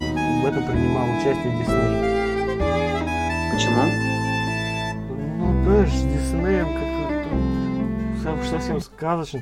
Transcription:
Already playing: upright bass D#2, grand piano D#2 D#3 F#3 B3 F#4, cello D#4, bandoneon B5
0.16 bandoneon G#5
0.52 bandoneon F#5
0.72 upright bass E2, grand piano E2 D3 E3 G#3 B3, cello E4, bandoneon G#5
0.76 grand piano E4
1.65 upright bass A1, grand piano A1 A2 E3 A3 C4, cello G4, bandoneon E5
1.69 grand piano G4
2.02 bandoneon F5
2.36 bandoneon G5
2.48 bandoneon C5
2.59 upright bass E2, grand piano E2 E3 B3 D4 G#4, cello G#4, bandoneon D5
2.94 bandoneon E5
3.01 cello D#4
3.07 cello E4, bandoneon G#5
3.29 bandoneon A5
3.50 grand piano A1 A2 E3 A3 C4, upright bass A1, cello D4
3.55 grand piano G4
4.00 cello C4
4.47 cello E4
4.96 cello A3
5.42 upright bass C2, grand piano C2 C3 G3 B4, cello B3
5.46 grand piano E4
5.91 cello C4
6.38 cello D4
6.62 cello E4
7.09 cello D4
7.30 upright bass C2, grand piano C2 C3 F3 A3, cello C4
7.34 grand piano F4
7.79 cello A3
8.26 cello B3
8.73 cello F3

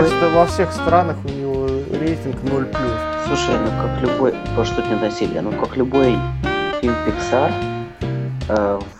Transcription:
0.08 upright bass A#1, hollow-body jazz guitar G#3 C4 G4 A#4, tenor saxophone G4, kick, ride
0.34 kick
0.48 upright bass F2, tenor saxophone D#4, kick, hi-hat pedal, ride
0.75 tenor saxophone C#4, snare, ride
0.87 upright bass G2, hollow-body jazz guitar F3 A#3 C#4, kick, ride
1.27 upright bass F2, kick, snare, hi-hat pedal, ride
1.54 kick, ride
1.67 upright bass E2, kick, ride
1.93 hollow-body jazz guitar G3 A#3 E4, ride
2.07 upright bass G2, kick, hi-hat pedal, ride
2.33 muted upright bass stroke, kick
2.46 upright bass F2, hollow-body jazz guitar D#3 G#3 C4, kick, ride
2.72 tenor saxophone D#4, muted upright bass stroke, kick, crash
2.86 upright bass D#2, hi-hat pedal
3.13 ride
3.25 upright bass C#2, tenor saxophone F4, kick, snare, ride
3.52 hollow-body jazz guitar D#3 G#3 C4, tenor saxophone D#4, kick
3.65 upright bass C2, tenor saxophone C4, kick, hi-hat pedal, ride
4.05 upright bass A#1, hollow-body jazz guitar F3 G#3 D4, tenor saxophone D4, kick, ride
4.31 tenor saxophone F4, muted upright bass stroke
4.44 upright bass G#1, kick, hi-hat pedal, ride
4.71 muted upright bass stroke, kick
4.84 upright bass A#1, kick, ride
5.10 muted upright bass stroke
5.24 upright bass D2, kick, hi-hat pedal, ride
5.51 hollow-body jazz guitar D#3 G3 D4 F4
5.63 upright bass D#2, kick, ride
5.94 tenor saxophone F4
6.03 upright bass C2, kick, hi-hat pedal, ride
6.43 upright bass D2, hollow-body jazz guitar D#3 G3 D4 F4, tenor saxophone G4, kick, ride
6.69 tenor saxophone D4, muted upright bass stroke
6.82 upright bass D#2, kick, hi-hat pedal, ride
6.87 tenor saxophone D#4
7.09 kick, crash
7.14 tenor saxophone F4
7.21 upright bass G2
7.49 snare
7.61 upright bass A#2, kick, hi-hat pedal, ride
7.88 muted upright bass stroke
8.01 upright bass C3, hollow-body jazz guitar G3 A#3 E4, kick, ride
8.41 upright bass E2, kick, hi-hat pedal, ride
8.80 upright bass F2, kick, ride

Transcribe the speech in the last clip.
любой- ста- во всех странах у него рейтинг 0+. Слушай, ну как любой, потому что тут нет насилия, ну как любой фильм Pixar, э,